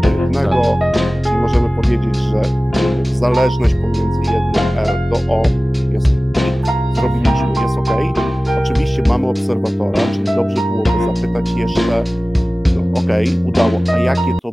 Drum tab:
HH |xxxxxxxxxxxx|xxxxxxxxxxxx|xxxxxxxxxxxx|xxxxxxxxxxxx|
SD |---o-----o--|---o-----o--|---o-----o--|---o-----o--|
BD |o----oo-----|o-----o-o---|o----oo-----|o----oo-----|